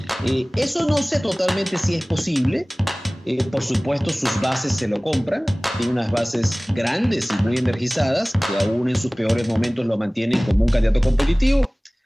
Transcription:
Already playing: sub bass D#1
0.10 clap
0.19 mid tom
0.25 closed hi-hat, mid tom
0.31 mid tom
0.45 sub bass D#1
0.54 mid tom
0.62 kick, closed hi-hat
0.80 kick
0.89 mid tom
0.97 closed hi-hat
1.14 sub bass D#1, mid tom
1.32 closed hi-hat
1.49 clap, mid tom
1.66 sub bass F#1, closed hi-hat
1.75 clap
1.84 mid tom
2.01 closed hi-hat
2.10 mid tom
2.18 sub bass D#1, kick
2.36 closed hi-hat
2.45 mid tom
2.70 closed hi-hat
2.79 mid tom
2.88 clap
3.05 closed hi-hat, mid tom
3.23 sub bass D#1
3.40 kick, closed hi-hat, mid tom
3.57 sub bass F#1, kick
3.74 closed hi-hat, mid tom
4.01 mid tom
4.09 closed hi-hat
4.26 sub bass D#1, clap
4.35 mid tom
4.44 closed hi-hat
4.53 clap
4.70 mid tom
4.78 closed hi-hat
4.96 sub bass D#1, kick
5.13 closed hi-hat, mid tom
5.48 closed hi-hat, mid tom
5.65 clap
5.74 mid tom
5.82 closed hi-hat
6.00 sub bass D#1
6.09 mid tom
6.17 kick, closed hi-hat
6.35 kick
6.44 mid tom
6.52 closed hi-hat
6.55 closed hi-hat
6.57 closed hi-hat
6.60 closed hi-hat
6.62 closed hi-hat
6.64 closed hi-hat
6.67 sub bass D#1, closed hi-hat, mid tom
6.87 closed hi-hat
7.04 mid tom
7.21 sub bass F#1, closed hi-hat
7.31 clap
7.39 mid tom
7.56 closed hi-hat
7.65 mid tom
7.73 sub bass D#1, kick
7.91 closed hi-hat
8.00 mid tom
8.26 closed hi-hat
8.34 mid tom
8.43 clap
8.60 closed hi-hat, mid tom
8.77 sub bass D#1
8.95 kick, closed hi-hat, mid tom
9.12 sub bass D#1, kick
9.29 closed hi-hat, mid tom
9.38 closed hi-hat
9.44 closed hi-hat
9.50 closed hi-hat
9.56 mid tom
9.64 kick, closed hi-hat
10.33 snare
10.42 mid tom
10.51 sub bass D#1, kick
10.68 mid tom, open hi-hat
11.03 mid tom, open hi-hat
11.20 sub bass D#1, clap, open hi-hat
11.29 mid tom
11.47 open hi-hat

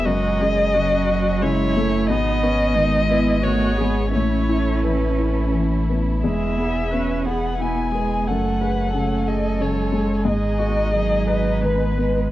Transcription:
Already playing: string section G#4
0.05 sub bass F#1, upright piano F#2, string section F#3 C#4, cello G#3, viola F#4, violin D#5
0.41 upright piano C#4, viola G#4
0.74 upright piano C#3, cello F#3, viola F#4
1.09 upright piano C#4
1.41 upright piano C#3, cello G#3, viola E4, violin C#5
1.76 cello A3, upright piano A3
2.08 sub bass G#1, upright piano B2, string section B3 D#5, cello B3, viola D#4, violin D#5
2.43 upright piano B3, viola C#4
2.75 upright piano D#3, cello G#3, viola D#4
3.09 upright piano B3, viola E4
3.43 upright piano D#3, cello A3, viola F#4, violin C#5
3.77 upright piano G#3, cello B3, viola G#4
4.13 sub bass A1, upright piano A2, cello C#4, string section C#4 E4 A4, viola E4, violin C#5
4.49 upright piano E4
4.83 upright piano E3, violin B4
5.19 upright piano E4
5.53 upright piano E3
5.89 upright piano B3
6.21 sub bass E1, upright piano E2, cello G#3, string section B3 G#5, viola G#4, violin E5
6.57 cello B3, upright piano G#4
6.91 upright piano B2, cello C#4, viola B4
7.25 cello B3, viola G#4, upright piano G#4, violin F#5
7.59 upright piano B2, cello B3, viola E4, violin G#5
7.92 cello G#3, upright piano B3, viola G#4
8.27 sub bass F#1, upright piano F#2, string section F#3 C#4, cello A3, viola A4, violin F#5
8.61 upright piano G#4, viola B4
8.93 upright piano C#3, cello A3, viola A4
9.28 upright piano G#4, violin D#5
9.59 upright piano C#3, cello G#3, violin C#5
9.92 upright piano G#3
10.25 sub bass G#1, upright piano G#2, string section B3 D#4, viola G#4, violin D#5
10.59 viola F#4, upright piano G#4
10.92 upright piano D#3, cello F#3, viola G#4
11.26 upright piano G#4, viola B4
11.62 upright piano D#3, cello G#3, violin B4
11.98 cello G#3, upright piano B3

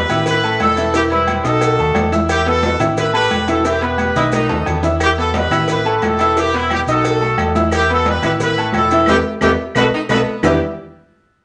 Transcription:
Already playing: horn section G4 B4
0.09 fingered electric bass A1, grand piano E4 E5 E6, cowbell, high conga, low conga, low agogo, maracas
0.26 horn section E4 B4, cowbell, high conga, low conga, low agogo, maracas
0.44 grand piano A3 A4 A5, high conga, low agogo, maracas
0.59 fingered electric bass E1, horn section E4 A4, cowbell, high conga, low agogo, maracas
0.77 grand piano E3 E4 E5, cowbell, high conga, low agogo, maracas
0.94 grand piano E3 E4 E5, horn section E4 G4, cowbell, high conga, maracas
1.10 grand piano G3 B4 B5, horn section C4 E4, high conga, low agogo, maracas
1.27 cowbell, high conga, low agogo, maracas
1.44 fingered electric bass B1, grand piano D#4 D#5 D#6, horn section F#4 A4, cowbell, maracas
1.61 cowbell, high conga, low agogo, maracas
1.78 fingered electric bass D#2, grand piano A3 A4 A5, high conga, maracas
1.95 fingered electric bass E2, cowbell, high conga, low timbale, low agogo, maracas
2.12 grand piano E4 E5 E6, high conga, low agogo, maracas
2.29 horn section E4 G4, cowbell, high conga, low agogo, maracas
2.46 grand piano B3 B4 B5, horn section F#4 A4, high conga, low agogo, maracas
2.63 cowbell, high conga, maracas
2.79 fingered electric bass A1, grand piano E4 E5 E6, cowbell, high conga, low conga, low agogo, maracas
2.97 horn section E4 B4, cowbell, high conga, low conga, low agogo, maracas
3.13 grand piano A3 A4 A5, horn section G4 B4, high conga, low agogo, maracas
3.31 fingered electric bass E1, cowbell, high conga, low agogo, maracas
3.48 grand piano E3 E4 E5, horn section F#4 A4, cowbell, high conga, low agogo, maracas
3.64 grand piano E3 E4 E5, horn section E4 G4, cowbell, high conga, maracas
3.81 grand piano B3 B4 B5, horn section G4 B4, high conga, low agogo, maracas
3.98 cowbell, high conga, low agogo, maracas
4.15 fingered electric bass B1, grand piano D#4 D#5 D#6, saxophone section E4, cowbell, low conga, maracas
4.32 saxophone section D#4, cowbell, high conga, low agogo, maracas
4.49 fingered electric bass D#2, grand piano A3 A4 A5, low conga, maracas
4.66 fingered electric bass E2, saxophone section B3, cowbell, low conga, low agogo, maracas
4.83 grand piano E4 E5 E6, low conga, low agogo, maracas
5.00 horn section E4 G4, cowbell, high conga, low agogo, claves, maracas
5.17 grand piano B3 B4 B5, horn section F#4 A4, high conga, low agogo, maracas
5.34 horn section G4 B4, cowbell, high conga, maracas
5.50 fingered electric bass A1, grand piano E4 E5 E6, cowbell, high conga, low conga, low agogo, claves, maracas
5.68 horn section E4 B4, cowbell, high conga, low conga, low agogo, maracas
5.85 grand piano A3 A4 A5, high conga, low agogo, maracas
5.97 horn section B4
6.02 fingered electric bass E1, horn section E4 A4, cowbell, high conga, low agogo, claves, maracas
6.19 grand piano E3 E4 E5, cowbell, high conga, low agogo, maracas
6.36 grand piano E3 E4 E5, horn section E4 G4, cowbell, high conga, maracas
6.54 grand piano B3 B4 B5, horn section C4 E4, high conga, low agogo, maracas
6.70 horn section E4 G4, cowbell, high conga, low agogo, claves, maracas
6.86 fingered electric bass B1, grand piano D#4 D#5 D#6, horn section F#4, cowbell, maracas
6.91 horn section A4
7.04 cowbell, high conga, low agogo, maracas
7.21 grand piano A3 A4 A5, high conga, maracas
7.38 fingered electric bass E2, cowbell, high conga, low agogo, claves, maracas
7.55 grand piano E4 E5 E6, high conga, low agogo, maracas
7.72 horn section E4 G4, cowbell, high conga, low agogo, claves, maracas
7.89 grand piano B3 B4 B5, horn section F#4 A4, high conga, low agogo, maracas
8.06 horn section G4 B4, cowbell, high conga, maracas
8.22 fingered electric bass A1, grand piano E4 E5 E6, horn section G4 B4, cowbell, high conga, low conga, low agogo, claves, maracas
8.40 horn section E4 B4, cowbell, high conga, low conga, low agogo, maracas
8.58 grand piano A3 A4 A5, low agogo, maracas
8.73 fingered electric bass E1, horn section E4, cowbell, high conga, low agogo, claves, maracas
8.77 horn section A4
8.90 grand piano E3 E4 E5, cowbell, high conga, low agogo, maracas
9.06 fingered electric bass E2, horn section B3 E4 G4, grand piano G4 B4 E5, cowbell, high conga, high timbale, claves, maracas
9.41 fingered electric bass E2, horn section B3 E4 G4, grand piano G4 B4 E5, cowbell, high conga, high timbale, claves, maracas
9.75 fingered electric bass B1, horn section F#4 A4 B4, grand piano A4 B4 D#5, cowbell, high conga, high timbale, claves, maracas
9.94 saxophone section D#4
10.09 fingered electric bass B1, saxophone section B3, horn section F#4 A4 B4, grand piano A4 B4 D#5, cowbell, high conga, high timbale, claves, maracas
10.43 fingered electric bass E2, grand piano E3 B3 E4 G4 B4 E5, saxophone section B3, horn section G4, low bongo, low conga, low timbale, claves, maracas

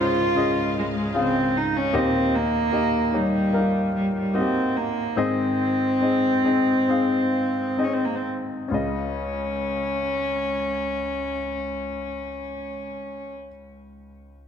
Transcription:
Already playing: grand piano C#2 G#2 C#4 F4 G#4 A#4 C5 F5, string section C#3 G#4 D#5 F5, cello F4
0.35 grand piano C#4 F4 G#4 D#5
0.79 cello G#3
0.96 cello G#3
1.14 grand piano C#3 F4 G#4 F5, cello C4
1.57 cello D#4
1.77 cello C#4
1.93 grand piano D#2 A#2 A#3 D#4 G4 D#5, cello C4
2.35 cello A#3
2.72 grand piano A#3 D#4 G4 D#5
3.12 cello G3, grand piano A#3 D#4 G4 C#5
3.52 grand piano A#3 D#4 F4 A#4
3.60 grand piano G4
3.95 cello G3
4.15 cello G3
4.33 grand piano A#3 D#4 F#4 D#5, cello C4
4.41 grand piano G4
4.77 cello A#3
5.16 grand piano G#2 D#3 C4 D#4 G#4 D#5, cello C4
6.01 grand piano C4 D#4 G#4 D#5
6.43 grand piano C4 D#4 G#4 D#5
6.88 grand piano C4 D#4 G#4 F5
7.77 grand piano C4 D#4 G#4 D#5
7.84 cello C#4
7.94 cello C4
8.05 cello A#3
8.16 cello C4
8.68 grand piano C#2 C#4 F4
8.72 cello C#4, grand piano G#4 D#5

